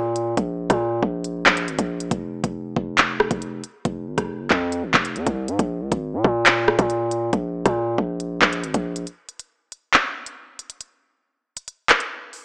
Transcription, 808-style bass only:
0.00 0.35 A#2 loud
0.37 0.69 A#1 loud
0.70 1.01 A#2 loud
1.03 1.44 A#1 loud
1.46 1.69 A#1 loud
1.68 1.78 G#1 loud
1.79 2.10 A#1 loud
2.11 2.43 F1 loud
2.44 2.75 F1 loud
2.76 3.29 F1 loud
3.31 3.62 F1 loud
3.85 4.08 F1 loud
4.07 4.17 G#1 loud
4.18 4.41 F1 loud
4.40 4.50 G1 loud
4.50 4.85 F2 loud
4.83 4.93 G#1 loud
4.94 5.17 F1 loud
5.16 5.26 F2 loud
5.27 5.50 C2 loud
5.48 5.58 G#2 loud
5.59 5.82 A#1 loud
5.81 5.91 C#2 medium
5.92 6.15 G#1 loud
6.14 6.24 A#2 loud
6.24 6.77 A#2 loud
6.79 7.31 A#2 loud
7.33 7.64 A#1 loud
7.66 7.97 A#2 loud
7.98 8.40 A#1 loud
8.42 8.65 A#1 loud
8.63 8.74 G#1 loud
8.74 9.06 A#1 loud

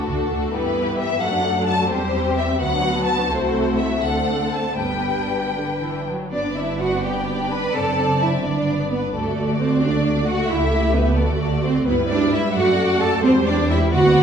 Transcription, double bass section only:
0.08 0.16 D2 soft
0.31 0.39 D2 soft
0.54 1.18 G2 medium
1.22 1.89 F#2 medium
1.90 2.60 E2 medium
2.61 3.30 D2 medium
3.30 3.99 C2 medium
4.03 4.77 D2 soft
4.78 6.08 G1 soft
6.32 7.70 G1 medium
7.75 8.43 F#1 medium
8.45 9.12 G1 medium
9.14 10.50 D2 medium
10.50 11.18 C#2 medium
11.18 11.87 D2 medium
11.87 12.54 G2 medium
12.55 13.24 F#2 medium
13.24 13.92 E2 medium
13.93 14.22 D2 medium

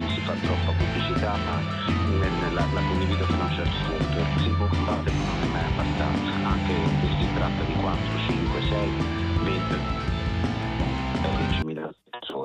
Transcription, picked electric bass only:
0.09 0.44 G2 medium
0.45 0.79 F2 medium
0.81 1.15 A1 loud
1.17 1.51 E2 loud
1.53 1.87 G2 medium
1.88 2.23 F2 loud
2.24 2.58 G1 loud
2.60 2.94 D2 medium
2.95 3.29 F2 medium
3.30 3.65 E2 medium
3.66 4.00 G1 loud
4.02 4.36 D2 medium
4.38 4.72 F2 medium
4.74 5.08 E2 medium
5.09 5.41 G1 loud
5.44 5.77 B1 medium
5.80 5.96 D2 medium
5.96 6.13 E2 loud
6.14 6.47 G2 medium
6.51 6.83 E2 loud
6.86 7.19 D2 medium
7.22 7.55 B1 medium
7.57 7.74 G1 medium
7.76 7.92 G1 medium
7.94 8.27 A1 loud
8.29 8.62 C2 loud
8.65 8.98 D2 medium
9.00 9.17 E2 medium
9.19 9.35 F2 medium
9.37 9.69 A1 loud
9.73 10.05 C2 loud
10.08 10.24 E2 medium
10.26 10.43 F2 loud
10.46 10.61 A2 medium
10.64 10.79 B1 medium
10.81 11.13 C2 loud
11.16 11.49 E2 loud
11.51 11.62 F2 medium

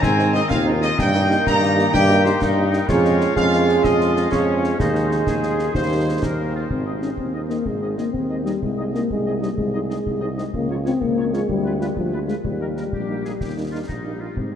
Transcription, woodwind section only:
0.02 0.46 C4 medium
0.50 0.98 F4 loud
0.98 1.93 D#4 medium
1.94 2.38 G4 loud
2.42 2.86 D#4 medium
2.90 4.28 F4 loud
4.31 4.76 C#4 medium
4.79 5.21 D#4 medium
5.27 5.72 G#4 medium
5.75 6.20 C5 loud
6.23 6.55 A#4 medium
6.55 6.62 F4 medium
6.86 6.92 G#4 soft
6.86 6.92 D#5 soft
7.02 7.08 G#4 soft
7.02 7.08 D#5 soft
7.34 7.40 G#4 soft
7.34 7.40 D#5 soft
7.50 7.56 G#4 soft
7.50 7.56 D#5 soft
7.82 7.88 G#4 soft
7.82 7.88 D#5 soft
7.97 8.03 G#4 soft
7.97 8.03 D#5 soft
8.30 8.36 G#4 soft
8.30 8.36 D#5 soft
8.45 8.51 G#4 soft
8.45 8.51 D#5 soft
8.78 8.84 G#4 soft
8.78 8.84 D#5 soft
8.95 9.01 G#4 soft
8.95 9.01 D#5 soft
9.26 9.32 G#4 soft
9.26 9.32 D#5 soft
9.43 9.48 G#4 soft
9.43 9.48 D#5 soft
9.74 9.80 G#4 soft
9.74 9.79 D#5 soft
9.90 9.95 G#4 soft
9.90 9.95 D#5 medium
10.21 10.27 G#4 soft
10.21 10.27 D#5 soft
10.37 10.44 G#4 soft
10.37 10.43 D#5 medium
10.70 10.76 F4 soft
10.70 10.76 C#5 soft
10.86 10.91 F4 medium
10.86 10.91 C#5 soft
11.18 11.23 F4 soft
11.18 11.24 C#5 soft
11.35 11.40 F4 soft
11.35 11.40 C#5 soft
11.66 11.71 F4 soft
11.66 11.71 B4 soft
11.81 11.87 F4 soft
11.81 11.87 B4 soft
12.13 12.18 F4 soft
12.13 12.19 B4 soft
12.29 12.35 F4 soft
12.29 12.35 B4 soft
12.61 12.66 D#4 soft
12.61 12.67 A#4 soft
12.77 12.83 D#4 soft
12.77 12.82 A#4 soft
12.94 13.23 G4 medium
13.25 13.32 G#4 soft
13.40 13.55 G4 soft
13.71 13.79 F4 soft
13.87 14.17 D#4 soft
14.20 14.36 F4 soft

